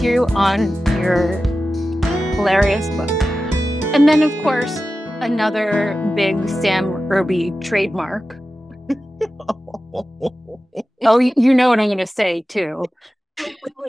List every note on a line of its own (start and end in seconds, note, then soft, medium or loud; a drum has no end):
0.00 0.83 E2 loud
0.00 0.27 E3 soft
0.00 0.28 G#3 soft
0.00 0.29 B3 medium
0.00 0.29 E4 medium
0.00 tambourine medium
0.16 shaker medium
0.28 0.57 E3 medium
0.28 0.57 G#3 medium
0.28 0.57 B3 medium
0.28 0.56 E4 medium
0.28 kick loud
0.28 shaker medium
0.45 shaker medium
0.57 0.85 E3 medium
0.57 0.86 G#3 medium
0.57 0.86 B3 medium
0.57 0.86 E4 medium
0.57 tambourine medium
0.74 shaker soft
0.86 1.13 B1 medium
0.86 1.15 E2 medium
0.86 1.15 B2 loud
0.86 1.15 E3 medium
0.86 1.15 G#3 loud
0.86 1.14 B3 loud
0.86 1.14 E4 loud
0.86 kick loud
0.86 clap loud
0.86 shaker medium
1.03 shaker medium
1.15 2.28 E2 loud
1.15 2.01 E2 medium
1.15 2.01 B2 medium
1.15 2.02 E3 medium
1.15 2.03 A3 medium
1.15 2.02 B3 medium
1.15 2.02 E4 medium
1.15 tambourine medium
1.32 shaker medium
1.45 kick loud
1.74 tambourine medium
2.02 2.32 E2 medium
2.02 2.32 B2 medium
2.02 2.32 E3 medium
2.02 2.32 A3 medium
2.02 2.31 B3 loud
2.02 2.30 E4 loud
2.02 2.62 F#4 medium
2.02 kick loud
2.02 clap loud
2.32 3.17 E2 loud
2.32 2.60 E3 soft
2.32 2.61 A3 soft
2.32 2.62 B3 medium
2.32 2.61 E4 medium
2.32 tambourine medium
2.61 2.91 E3 medium
2.61 2.91 A3 medium
2.61 2.90 B3 medium
2.61 2.89 E4 medium
2.61 3.05 G#4 loud
2.61 kick loud
2.91 3.20 E3 soft
2.91 3.20 A3 medium
2.91 3.21 B3 medium
2.91 3.21 E4 medium
2.91 tambourine medium
3.08 3.51 A4 loud
3.21 3.81 E2 medium
3.21 3.49 E2 medium
3.21 3.81 B2 medium
3.21 3.80 E3 medium
3.21 3.81 A3 medium
3.21 3.82 B3 medium
3.21 3.82 E4 medium
3.21 kick loud
3.21 clap loud
3.51 3.79 D2 loud
3.51 3.80 B4 loud
3.51 tambourine medium
3.81 4.42 E3 medium
3.81 4.42 A3 medium
3.81 4.42 D4 medium
3.81 4.43 F#4 medium
3.81 4.12 A4 loud
4.12 4.62 G#4 loud
4.43 4.74 E3 medium
4.43 4.75 A3 medium
4.43 4.74 D4 medium
4.43 4.72 F#4 loud
4.62 4.74 F#4 medium
4.74 5.05 A3 soft
4.74 5.06 D4 soft
4.74 5.68 E4 medium
4.74 5.06 F#4 medium
5.05 5.38 E3 medium
5.05 5.39 A3 medium
5.05 5.38 B3 medium
5.05 5.36 E4 medium
5.38 5.70 A3 soft
5.38 5.71 B3 medium
5.38 5.71 E4 medium
5.71 6.37 A2 medium
5.71 6.41 E3 loud
5.71 6.39 A3 loud
5.71 6.49 B3 medium
5.71 6.53 E4 loud
6.32 10.59 E2 medium
6.37 10.61 B2 medium
6.42 10.64 E3 medium
6.46 10.66 G#3 medium
6.46 10.68 B3 medium
6.54 10.70 E4 medium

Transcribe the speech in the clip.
you on your hilarious book. And then, of course, another big Sam Irby trademark. oh, you know what I'm going to say too.